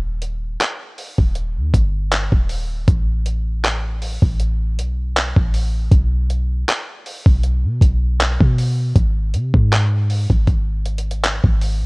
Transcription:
Already playing: 808-style bass D#1
0.22 closed hi-hat
0.60 clap, closed hi-hat
0.98 open hi-hat
1.18 808-style bass D#1, kick
1.35 closed hi-hat
1.57 808-style bass D#2
1.74 808-style bass G1, kick, closed hi-hat
2.12 clap, closed hi-hat
2.32 808-style bass D#1, kick
2.49 open hi-hat
2.88 808-style bass A1, kick, closed hi-hat
3.26 closed hi-hat
3.64 clap, closed hi-hat
4.02 open hi-hat
4.22 808-style bass A1, kick
4.40 closed hi-hat
4.78 808-style bass B1, closed hi-hat
5.16 clap, closed hi-hat
5.36 808-style bass A1, kick
5.54 open hi-hat
5.92 808-style bass B1, kick, closed hi-hat
6.30 closed hi-hat
6.68 clap, closed hi-hat
7.06 open hi-hat
7.26 808-style bass B1, kick
7.43 closed hi-hat
7.64 808-style bass B2
7.81 808-style bass B1, kick, closed hi-hat
8.20 clap, closed hi-hat
8.40 808-style bass B2, kick
8.58 open hi-hat
8.95 808-style bass G#1, kick, closed hi-hat
9.34 808-style bass C3, closed hi-hat
9.54 808-style bass G#2, kick
9.72 clap, closed hi-hat
10.10 open hi-hat
10.30 808-style bass G#1, kick
10.47 kick, closed hi-hat
10.85 closed hi-hat
10.98 closed hi-hat
11.11 closed hi-hat
11.24 clap, closed hi-hat
11.44 808-style bass G#1, kick
11.61 open hi-hat
11.82 808-style bass D#2

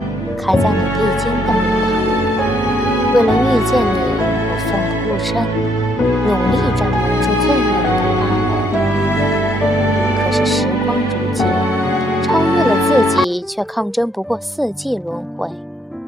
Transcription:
Already playing: double bass section G1, french horn section A3 B3, felt piano A3 D4 B4, viola section B3 D4, violin section B4
0.52 double bass section F#1, timpani F#2, felt piano F#2 C#5, viola section A3 C#4, french horn section A3 C#4, clarinet C#4, violin section F#4 C#5, cello section A4, flute C#5
1.00 felt piano C#3, viola section A3
1.46 viola section F#3 D#4, felt piano A3 A5, clarinet A4, flute A5, violin section A5
1.93 viola section A3, felt piano F#4
2.38 double bass section G#1, viola section B3 C#4, cello section F#4, clarinet G#4, felt piano C#5 G#5, flute G#5, violin section G#5
2.83 viola section B3, felt piano F#4, cello section B4
3.27 double bass section A1, felt piano A1 F#5, french horn section E3, viola section A3, violin section E4 F#5, clarinet F#4, cello section A4, flute F#5
3.74 felt piano E2, viola section G#3, cello section G#4
4.18 viola section F#3, felt piano A3 E5, clarinet E4, violin section A4 E5, cello section A4, flute E5
4.65 viola section E3, felt piano E4
5.09 viola section A3 C#4, cello section B4, felt piano C#5
5.54 viola section B3, felt piano E4, cello section A4
5.99 felt piano B1 B4, double bass section B1, viola section F#3 B3, french horn section F#3 D#4, clarinet B3, cello section G#4, flute B4, violin section B4
6.46 felt piano F#2
6.92 felt piano F#3 G#5, viola section F#3 D#4, violin section F#4 G#5, clarinet G#4, flute G#5
7.39 felt piano D#4, viola section D#4
7.83 double bass section G#1, viola section C#4, clarinet F#4, violin section A4 F#5, felt piano B4 F#5, flute F#5
8.29 viola section B3, felt piano D#4
8.72 double bass section G1, felt piano G2 E5, viola section G3 B3, french horn section A3 B3, clarinet E4, violin section G4 E5, cello section G4, flute E5
9.17 felt piano D3, violin section G4, cello section A4
9.60 viola section A3, felt piano A3 D5, clarinet D4, flute D5, violin section D5
10.06 felt piano B3
10.50 viola section B3 D4, violin section G4, felt piano A4, cello section B4
10.96 felt piano B3
11.39 double bass section F#1, felt piano F#2 F#5, viola section F#3 C#4, french horn section A3 C#4, clarinet F#4, violin section A4 F#5, cello section A4, flute F#5
11.84 felt piano C#3, cello section G#4
12.28 felt piano A3 A5, cello section F#4, clarinet A4, flute A5, violin section A5
12.74 felt piano C#4, cello section E4
13.17 cello section F#4, felt piano F#4 C#6, clarinet C#5, flute C#6, violin section C#6

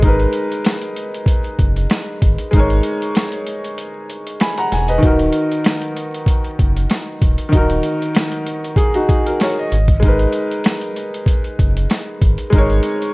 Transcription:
Already playing: sub bass G#1
0.00 upright piano G#3 D#4, kick, closed hi-hat
0.05 upright piano A#4 B4
0.20 closed hi-hat
0.33 closed hi-hat
0.52 closed hi-hat
0.65 cross-stick, snare, closed hi-hat
0.82 closed hi-hat
0.97 closed hi-hat
1.15 closed hi-hat
1.26 kick, closed hi-hat
1.44 closed hi-hat
1.59 sub bass F#1, kick, closed hi-hat
1.77 closed hi-hat
1.90 cross-stick, snare, closed hi-hat
2.22 sub bass G#1, kick, closed hi-hat
2.38 closed hi-hat
2.51 sub bass G#1, upright piano G#3 D#4, kick, closed hi-hat
2.56 upright piano A#4 C#5
2.70 closed hi-hat
2.83 closed hi-hat
3.02 closed hi-hat
3.15 cross-stick, snare, closed hi-hat
3.32 closed hi-hat
3.47 closed hi-hat
3.64 closed hi-hat
3.78 closed hi-hat
4.10 closed hi-hat
4.27 closed hi-hat
4.40 upright piano G#5 B5, cross-stick, snare, closed hi-hat
4.58 upright piano F#5 A#5, closed hi-hat
4.72 sub bass E1, upright piano G#5, snare, closed hi-hat
4.88 upright piano B4 D#5, closed hi-hat
4.98 upright piano D#3 D#4
5.03 sub bass D#1, upright piano F#4 A#4, kick, closed hi-hat
5.19 closed hi-hat
5.33 closed hi-hat
5.52 closed hi-hat
5.64 cross-stick, snare, closed hi-hat
5.82 closed hi-hat
5.96 closed hi-hat
6.14 closed hi-hat
6.26 kick, closed hi-hat
6.44 closed hi-hat
6.59 sub bass F#1, kick, closed hi-hat
6.76 closed hi-hat
6.90 cross-stick, snare, closed hi-hat
7.22 sub bass D#1, kick, closed hi-hat
7.38 closed hi-hat
7.49 upright piano D#3 D#4, closed hi-hat
7.53 sub bass D#1, upright piano F#4, kick
7.57 upright piano A#4
7.69 closed hi-hat
7.83 closed hi-hat
8.02 closed hi-hat
8.14 cross-stick, snare, closed hi-hat
8.32 closed hi-hat
8.46 closed hi-hat
8.64 closed hi-hat
8.76 upright piano G#4, kick, closed hi-hat
8.94 upright piano D#4 F#4, closed hi-hat
9.08 upright piano G#4, kick, closed hi-hat
9.26 upright piano F#4 A#4, closed hi-hat
9.40 upright piano A#4 C#5, cross-stick, snare, closed hi-hat
9.59 upright piano D#5
9.72 sub bass G#1, closed hi-hat
9.88 kick, closed hi-hat
10.00 upright piano G#3 D#4, kick, closed hi-hat
10.05 upright piano A#4 B4
10.19 closed hi-hat
10.33 closed hi-hat
10.51 closed hi-hat
10.64 cross-stick, snare, closed hi-hat
10.81 closed hi-hat
10.96 closed hi-hat
11.14 closed hi-hat
11.26 kick, closed hi-hat
11.44 closed hi-hat
11.59 sub bass F#1, kick, closed hi-hat
11.77 closed hi-hat
11.90 cross-stick, snare, closed hi-hat
12.22 sub bass G#1, kick, closed hi-hat
12.38 closed hi-hat
12.50 sub bass G#1, upright piano G#3 D#4, kick, closed hi-hat
12.55 upright piano A#4 C#5
12.70 closed hi-hat
12.83 closed hi-hat
13.02 closed hi-hat

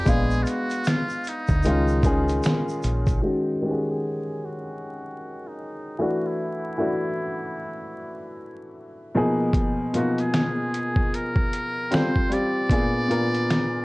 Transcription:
Already playing: muted trumpet G4
0.05 fingered electric bass A#1, upright piano G#3 B3 D4 F5, muted trumpet G#4, kick, closed hi-hat, shaker
0.31 shaker
0.43 muted trumpet F4, shaker
0.47 muted trumpet F#4, closed hi-hat
0.70 closed hi-hat, shaker
0.84 finger snap, snare, closed hi-hat, shaker
0.88 muted trumpet F4
1.09 shaker
1.24 closed hi-hat, shaker
1.29 muted trumpet D#4
1.48 fingered electric bass D2, kick, shaker
1.63 fingered electric bass C#2, upright piano D#3 G#3 C#4, closed hi-hat, shaker
1.67 upright piano F4
1.88 shaker
2.03 upright piano D#3 G#3 C#4 G#4, kick, closed hi-hat, shaker
2.28 closed hi-hat, shaker
2.43 finger snap, snare, closed hi-hat, shaker
2.69 shaker
2.83 fingered electric bass A#1, closed hi-hat, shaker
3.06 kick, closed hi-hat, shaker
3.22 upright piano D#3 G#3 C#4 F#4
3.62 upright piano D#3 G#3 C#4 G4
3.66 muted trumpet F#4
3.71 upright piano G#4
3.90 muted trumpet G#4
4.45 muted trumpet F#4
5.47 muted trumpet D#4
5.99 upright piano E3 A3 D4 F#4, muted trumpet F#4
6.26 muted trumpet E4
6.78 upright piano E3 A3 D4 F#4
9.15 upright piano B2 F3 A#3 D#4 G#4
9.53 kick, closed hi-hat
9.93 upright piano B2 F3 A#3 D#4 F4, muted trumpet F#4, closed hi-hat
10.18 muted trumpet G#4, closed hi-hat
10.34 finger snap, snare, closed hi-hat
10.74 closed hi-hat
10.96 kick
11.14 muted trumpet A#4, closed hi-hat
11.36 kick
11.53 closed hi-hat
11.91 upright piano G3 C4 F4 A4, finger snap, snare, closed hi-hat
11.95 muted trumpet C5
12.16 kick
12.30 upright piano G3 C4 F4 G4, muted trumpet D5, closed hi-hat
12.70 upright piano A#2 B3 D4 F4 G#4, kick, closed hi-hat
13.08 upright piano A#2 B3 D4 F4 A#4, closed hi-hat
13.34 closed hi-hat
13.50 finger snap, snare, closed hi-hat

